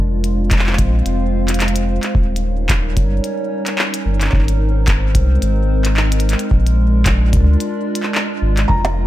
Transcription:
Already playing: sub bass F1, ambient pad G#3 C4 F4 C5 F5
0.24 closed hi-hat
0.51 kick, clap, closed hi-hat
0.59 clap
0.67 clap
0.73 clap
0.79 sub bass A#1, kick, closed hi-hat
1.06 sub bass F1, closed hi-hat
1.48 clap, closed hi-hat
1.54 closed hi-hat
1.60 clap, closed hi-hat
1.68 closed hi-hat
1.76 closed hi-hat
2.03 clap, closed hi-hat
2.15 sub bass D#1, ambient pad G3 C#4 D#4 A#4 C#5, kick
2.36 closed hi-hat
2.69 kick, clap, closed hi-hat
2.97 sub bass G1, kick, closed hi-hat
3.24 closed hi-hat
3.67 clap, closed hi-hat
3.79 clap
3.94 closed hi-hat
4.06 sub bass G1
4.21 clap, closed hi-hat
4.24 clap
4.29 ambient pad C5, clap
4.33 sub bass G#1, ambient pad G#3 C4, kick, clap
4.38 clap
4.42 clap
4.48 closed hi-hat
4.88 kick, clap, closed hi-hat
5.15 sub bass C2, kick, closed hi-hat
5.42 sub bass G#1, closed hi-hat
5.85 clap, closed hi-hat
5.97 clap
6.12 closed hi-hat
6.20 closed hi-hat
6.29 clap, closed hi-hat
6.39 closed hi-hat
6.51 sub bass A#1, ambient pad D4 F4 D5, kick
6.67 closed hi-hat
7.06 kick, clap, closed hi-hat
7.33 sub bass D2, kick, closed hi-hat
7.37 kick
7.41 kick
7.44 kick
7.60 closed hi-hat
7.95 closed hi-hat
8.03 clap
8.15 clap
8.42 sub bass G#1
8.57 clap, closed hi-hat
8.68 sub bass F1, ambient pad C4 C5 F5, felt piano A#5, kick
8.85 closed hi-hat, percussion blips

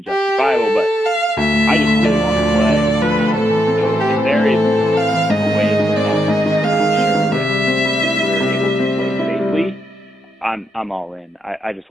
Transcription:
0.08 violin G4
0.40 violin A4
1.06 violin F5
1.37 upright piano D2, string section D2 D3 A3 F4 A4, violin E5
1.53 upright piano A2
1.70 upright piano D3
1.87 upright piano A2
2.03 upright piano F3, violin D5
2.19 upright piano A2
2.36 upright piano D2
2.52 upright piano A2
2.69 upright piano D3
2.85 upright piano A2
3.02 upright piano F3, violin B4
3.18 upright piano A2
3.34 upright piano A2, string section A2 E3 C4 C5, violin A4
3.50 upright piano E3
3.67 upright piano C4
3.83 upright piano E3
4.00 violin G4
4.16 upright piano E3
4.31 upright piano A2, violin A4
4.47 upright piano E3
4.64 upright piano C4
4.80 upright piano E3
4.97 violin F5
5.13 upright piano E3
5.29 string section G#2 D#3 D#4 G#4, upright piano G#2, violin D#5
5.46 upright piano D#3
5.62 upright piano G#3
5.79 upright piano D#3
5.96 upright piano C4, violin D5
6.12 upright piano D#3
6.28 upright piano G#2, violin D#5
6.46 upright piano D#3
6.63 upright piano G#3, violin F5
6.80 upright piano D#3
6.97 upright piano C4
7.14 upright piano D#3
7.32 upright piano C3, violin E5
7.49 upright piano G3
7.67 upright piano C4
7.85 upright piano G3
8.03 upright piano E4
8.22 upright piano G3
8.41 upright piano C3
8.60 upright piano G3
8.79 upright piano C4
8.99 upright piano G3
9.19 upright piano E4
9.39 upright piano G3

